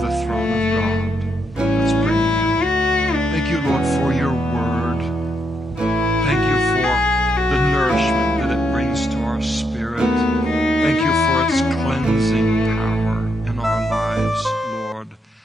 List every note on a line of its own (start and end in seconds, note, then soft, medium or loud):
0.00 0.49 C#2 medium
0.00 0.52 C#3 medium
0.00 0.53 F3 medium
0.00 0.53 G#3 medium
0.00 0.54 B3 medium
0.00 0.54 F4 medium
0.28 1.27 A3 loud
0.54 1.52 F#1 medium
1.56 2.56 A1 medium
1.56 2.60 E3 medium
1.56 2.60 G3 medium
1.56 2.11 C#4 medium
1.56 2.61 C#4 medium
1.56 2.61 E4 medium
2.09 2.64 E4 medium
2.62 3.61 D2 medium
2.62 3.16 F#4 loud
3.14 3.69 D4 medium
3.65 5.68 E2 medium
3.65 5.77 B2 medium
3.65 5.76 E3 medium
3.65 5.78 G#3 medium
3.65 5.79 B3 medium
3.65 4.21 C#4 medium
3.65 5.79 F#4 medium
4.20 5.26 B3 medium
5.77 6.80 A1 medium
5.77 6.83 E3 medium
5.77 6.84 A3 medium
5.77 6.85 C#4 medium
5.77 6.34 E4 medium
5.77 6.85 E4 medium
6.32 6.85 F#4 medium
6.84 7.85 B1 medium
6.84 7.38 G#4 medium
7.37 7.91 F#4 medium
7.89 8.89 C#2 medium
7.89 8.93 C#3 medium
7.89 8.94 E3 medium
7.89 8.94 A3 medium
7.89 8.95 C#4 medium
7.89 8.44 E4 medium
7.89 8.95 G4 medium
8.42 9.47 C#4 medium
8.95 9.94 D2 medium
9.98 10.97 D#2 medium
9.98 11.00 D#3 medium
9.98 11.01 A3 medium
9.98 10.46 B3 medium
9.98 11.01 B3 medium
9.98 11.02 F#4 medium
10.49 11.01 D#4 loud
11.00 11.51 E2 medium
11.00 11.53 E4 loud
11.52 12.03 E2 medium
11.52 11.77 C#4 medium
11.78 12.05 B3 medium
12.04 14.06 A1 medium
12.04 14.15 E3 medium
12.04 13.62 A3 medium
12.04 14.15 A3 medium
12.04 14.16 C#4 medium
12.08 14.16 E4 medium
13.64 13.91 E5 medium
13.91 14.41 D5 medium
14.16 14.39 A1 medium
14.16 14.26 E3 medium
14.16 14.26 A3 medium
14.16 14.26 C4 medium
14.16 14.26 E4 medium
14.45 14.92 C5 medium